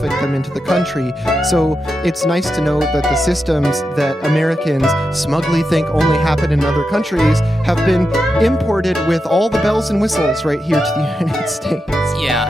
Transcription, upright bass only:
0, 0, Header, 1, 2, 480
1, 0, Start_track
1, 0, Key_signature, 2, "major"
1, 0, Tempo, 589971
1, 59, Time_signature, 4, 2, 24, 8
1, 10160, End_track
2, 0, Start_track
2, 0, Title_t, "Upright bass"
2, 0, Program_c, 0, 32
2, 58, Note_on_c, 0, 30, 101
2, 1017, Note_off_c, 0, 30, 0
2, 1017, Note_on_c, 0, 37, 91
2, 1644, Note_off_c, 0, 37, 0
2, 1977, Note_on_c, 0, 35, 104
2, 2941, Note_off_c, 0, 35, 0
2, 2941, Note_on_c, 0, 42, 87
2, 3566, Note_off_c, 0, 42, 0
2, 3902, Note_on_c, 0, 31, 115
2, 4867, Note_off_c, 0, 31, 0
2, 4867, Note_on_c, 0, 38, 92
2, 5491, Note_off_c, 0, 38, 0
2, 5829, Note_on_c, 0, 33, 107
2, 6791, Note_off_c, 0, 33, 0
2, 6791, Note_on_c, 0, 40, 92
2, 7413, Note_off_c, 0, 40, 0
2, 7744, Note_on_c, 0, 38, 104
2, 8707, Note_off_c, 0, 38, 0
2, 8707, Note_on_c, 0, 33, 88
2, 9330, Note_off_c, 0, 33, 0
2, 9664, Note_on_c, 0, 31, 104
2, 10160, Note_off_c, 0, 31, 0
2, 10160, End_track
0, 0, End_of_file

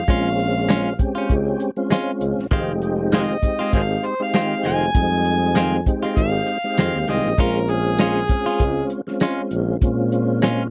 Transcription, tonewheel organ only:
0, 0, Header, 1, 2, 480
1, 0, Start_track
1, 0, Tempo, 608519
1, 65, Time_signature, 4, 2, 24, 8
1, 8441, End_track
2, 0, Start_track
2, 0, Title_t, "Tonewheel organ"
2, 0, Program_c, 0, 16
2, 59, Note_on_c, 0, 56, 91
2, 62, Note_on_c, 0, 60, 83
2, 66, Note_on_c, 0, 61, 68
2, 71, Note_on_c, 0, 65, 96
2, 735, Note_off_c, 0, 56, 0
2, 736, Note_off_c, 0, 60, 0
2, 738, Note_off_c, 0, 61, 0
2, 740, Note_off_c, 0, 65, 0
2, 776, Note_on_c, 0, 56, 76
2, 780, Note_on_c, 0, 60, 81
2, 784, Note_on_c, 0, 61, 68
2, 789, Note_on_c, 0, 67, 100
2, 1344, Note_off_c, 0, 56, 0
2, 1346, Note_off_c, 0, 60, 0
2, 1348, Note_off_c, 0, 61, 0
2, 1351, Note_off_c, 0, 67, 0
2, 1393, Note_on_c, 0, 56, 78
2, 1396, Note_on_c, 0, 60, 74
2, 1400, Note_on_c, 0, 61, 83
2, 1401, Note_on_c, 0, 65, 100
2, 1943, Note_off_c, 0, 56, 0
2, 1945, Note_off_c, 0, 60, 0
2, 1947, Note_off_c, 0, 61, 0
2, 1947, Note_off_c, 0, 65, 0
2, 1984, Note_on_c, 0, 56, 102
2, 1987, Note_on_c, 0, 60, 94
2, 1991, Note_on_c, 0, 63, 103
2, 1994, Note_on_c, 0, 67, 110
2, 2657, Note_off_c, 0, 56, 0
2, 2659, Note_off_c, 0, 60, 0
2, 2661, Note_off_c, 0, 63, 0
2, 2662, Note_off_c, 0, 67, 0
2, 2701, Note_on_c, 0, 56, 70
2, 2702, Note_on_c, 0, 60, 63
2, 2706, Note_on_c, 0, 63, 68
2, 2711, Note_on_c, 0, 67, 74
2, 3267, Note_off_c, 0, 56, 0
2, 3268, Note_off_c, 0, 60, 0
2, 3270, Note_off_c, 0, 63, 0
2, 3272, Note_off_c, 0, 67, 0
2, 3311, Note_on_c, 0, 56, 68
2, 3314, Note_on_c, 0, 60, 66
2, 3314, Note_on_c, 0, 63, 69
2, 3321, Note_on_c, 0, 67, 83
2, 3863, Note_off_c, 0, 56, 0
2, 3864, Note_off_c, 0, 60, 0
2, 3864, Note_off_c, 0, 63, 0
2, 3868, Note_off_c, 0, 67, 0
2, 3906, Note_on_c, 0, 56, 90
2, 3910, Note_on_c, 0, 60, 69
2, 3913, Note_on_c, 0, 63, 77
2, 3916, Note_on_c, 0, 55, 85
2, 4578, Note_off_c, 0, 56, 0
2, 4581, Note_off_c, 0, 60, 0
2, 4582, Note_off_c, 0, 63, 0
2, 4584, Note_off_c, 0, 55, 0
2, 4624, Note_on_c, 0, 56, 73
2, 4627, Note_on_c, 0, 60, 76
2, 4629, Note_on_c, 0, 63, 73
2, 4630, Note_on_c, 0, 67, 86
2, 5189, Note_off_c, 0, 56, 0
2, 5190, Note_off_c, 0, 60, 0
2, 5191, Note_off_c, 0, 63, 0
2, 5192, Note_off_c, 0, 67, 0
2, 5238, Note_on_c, 0, 56, 70
2, 5241, Note_on_c, 0, 60, 64
2, 5243, Note_on_c, 0, 63, 65
2, 5250, Note_on_c, 0, 67, 76
2, 5786, Note_off_c, 0, 56, 0
2, 5788, Note_off_c, 0, 60, 0
2, 5789, Note_off_c, 0, 63, 0
2, 5792, Note_off_c, 0, 67, 0
2, 5817, Note_on_c, 0, 56, 84
2, 5822, Note_on_c, 0, 61, 78
2, 5824, Note_on_c, 0, 60, 73
2, 5828, Note_on_c, 0, 65, 88
2, 6494, Note_off_c, 0, 56, 0
2, 6497, Note_off_c, 0, 61, 0
2, 6498, Note_off_c, 0, 60, 0
2, 6499, Note_off_c, 0, 65, 0
2, 6542, Note_on_c, 0, 56, 73
2, 6542, Note_on_c, 0, 60, 63
2, 6542, Note_on_c, 0, 61, 62
2, 6549, Note_on_c, 0, 65, 73
2, 7107, Note_off_c, 0, 56, 0
2, 7107, Note_off_c, 0, 60, 0
2, 7108, Note_off_c, 0, 61, 0
2, 7111, Note_off_c, 0, 65, 0
2, 7153, Note_on_c, 0, 56, 86
2, 7157, Note_on_c, 0, 60, 89
2, 7161, Note_on_c, 0, 61, 74
2, 7161, Note_on_c, 0, 65, 91
2, 7703, Note_off_c, 0, 56, 0
2, 7705, Note_off_c, 0, 60, 0
2, 7707, Note_off_c, 0, 61, 0
2, 7707, Note_off_c, 0, 65, 0
2, 7744, Note_on_c, 0, 56, 104
2, 7747, Note_on_c, 0, 60, 96
2, 7750, Note_on_c, 0, 61, 93
2, 7753, Note_on_c, 0, 65, 99
2, 8416, Note_off_c, 0, 56, 0
2, 8418, Note_off_c, 0, 60, 0
2, 8419, Note_off_c, 0, 61, 0
2, 8421, Note_off_c, 0, 65, 0
2, 8441, End_track
0, 0, End_of_file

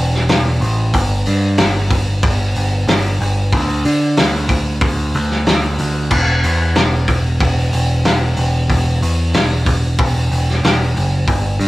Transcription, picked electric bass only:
0, 0, Header, 1, 2, 480
1, 0, Start_track
1, 0, Tempo, 645856
1, 697, Time_signature, 4, 2, 24, 8
1, 8679, End_track
2, 0, Start_track
2, 0, Title_t, "Picked electric bass"
2, 0, Program_c, 0, 34
2, 0, Note_on_c, 0, 28, 85
2, 204, Note_off_c, 0, 28, 0
2, 217, Note_on_c, 0, 28, 97
2, 446, Note_off_c, 0, 28, 0
2, 454, Note_on_c, 0, 33, 94
2, 685, Note_off_c, 0, 33, 0
2, 699, Note_on_c, 0, 31, 106
2, 928, Note_off_c, 0, 31, 0
2, 945, Note_on_c, 0, 43, 79
2, 1171, Note_off_c, 0, 43, 0
2, 1180, Note_on_c, 0, 31, 80
2, 1639, Note_off_c, 0, 31, 0
2, 1661, Note_on_c, 0, 31, 85
2, 1889, Note_off_c, 0, 31, 0
2, 1906, Note_on_c, 0, 31, 83
2, 2132, Note_off_c, 0, 31, 0
2, 2137, Note_on_c, 0, 31, 88
2, 2368, Note_off_c, 0, 31, 0
2, 2383, Note_on_c, 0, 31, 95
2, 2611, Note_off_c, 0, 31, 0
2, 2626, Note_on_c, 0, 38, 105
2, 2853, Note_off_c, 0, 38, 0
2, 2862, Note_on_c, 0, 50, 80
2, 3090, Note_off_c, 0, 50, 0
2, 3106, Note_on_c, 0, 38, 80
2, 3563, Note_off_c, 0, 38, 0
2, 3579, Note_on_c, 0, 38, 88
2, 3809, Note_off_c, 0, 38, 0
2, 3828, Note_on_c, 0, 38, 90
2, 4054, Note_off_c, 0, 38, 0
2, 4071, Note_on_c, 0, 38, 80
2, 4296, Note_off_c, 0, 38, 0
2, 4310, Note_on_c, 0, 38, 88
2, 4535, Note_off_c, 0, 38, 0
2, 4546, Note_on_c, 0, 28, 97
2, 4773, Note_off_c, 0, 28, 0
2, 4790, Note_on_c, 0, 40, 80
2, 5016, Note_off_c, 0, 40, 0
2, 5031, Note_on_c, 0, 28, 87
2, 5486, Note_off_c, 0, 28, 0
2, 5506, Note_on_c, 0, 28, 92
2, 5733, Note_off_c, 0, 28, 0
2, 5746, Note_on_c, 0, 28, 88
2, 5974, Note_off_c, 0, 28, 0
2, 5987, Note_on_c, 0, 28, 88
2, 6214, Note_off_c, 0, 28, 0
2, 6223, Note_on_c, 0, 28, 93
2, 6452, Note_off_c, 0, 28, 0
2, 6467, Note_on_c, 0, 28, 97
2, 6694, Note_off_c, 0, 28, 0
2, 6707, Note_on_c, 0, 40, 85
2, 6934, Note_off_c, 0, 40, 0
2, 6944, Note_on_c, 0, 28, 77
2, 7401, Note_off_c, 0, 28, 0
2, 7423, Note_on_c, 0, 28, 90
2, 7651, Note_off_c, 0, 28, 0
2, 7666, Note_on_c, 0, 28, 84
2, 7892, Note_off_c, 0, 28, 0
2, 7903, Note_on_c, 0, 28, 92
2, 8131, Note_off_c, 0, 28, 0
2, 8150, Note_on_c, 0, 30, 91
2, 8374, Note_off_c, 0, 30, 0
2, 8386, Note_on_c, 0, 31, 106
2, 8611, Note_off_c, 0, 31, 0
2, 8618, Note_on_c, 0, 43, 81
2, 8679, Note_off_c, 0, 43, 0
2, 8679, End_track
0, 0, End_of_file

